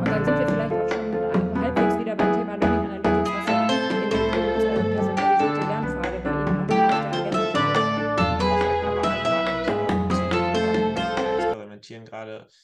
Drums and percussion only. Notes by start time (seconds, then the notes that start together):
0.06 high bongo
0.27 high conga
0.48 high bongo, high conga
0.70 high bongo, high conga
0.91 high bongo, high conga
1.13 high bongo, high conga
1.34 high bongo, low bongo, high conga
1.55 high bongo, high conga
1.77 high bongo, high conga
2.19 high bongo, high conga
2.62 high bongo, high conga
3.05 high bongo, high conga
3.48 high bongo, high conga
3.70 high conga
3.90 high bongo, high conga
4.12 high bongo, high conga
4.33 high bongo, high conga
4.54 high bongo, high conga
4.76 high bongo, low bongo, high conga
4.97 high bongo, high conga
5.18 high bongo
5.40 high conga
5.61 high bongo, high conga
5.82 high bongo, high conga
6.04 high bongo, high conga
6.25 high bongo, high conga
6.47 high bongo, low bongo, high conga
6.68 high bongo, high conga
6.89 high bongo, high conga
7.11 high conga
7.32 high bongo, high conga
7.54 high bongo, high conga
7.75 high bongo, high conga
7.96 high bongo, high conga
8.18 high bongo, low bongo, high conga
8.39 high bongo, high conga
8.61 high bongo, high conga
8.83 high conga
9.03 high bongo, high conga
9.25 high bongo, high conga
9.46 high bongo, high conga
9.68 high bongo, high conga
9.89 high bongo, high conga
10.10 low bongo, high conga
10.31 high bongo, high conga
10.53 high conga
10.74 high bongo, high conga
10.96 high bongo, high conga
11.17 high bongo, high conga
11.39 high bongo, high conga